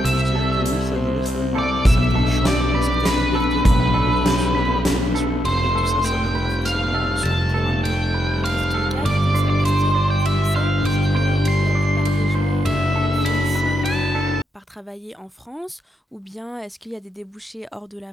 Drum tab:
RD |------|------|------|x-x-x-|
HH |x-x-x-|x-x-x-|x-x-x-|------|
SD |------|--o-o-|--o-o-|------|
BD |------|o-----|o-----|------|

RD |x-x-x-|x-x-x-|x-x-x-|x-x-x-|
HH |------|------|------|------|
SD |------|------|------|------|
BD |------|------|------|------|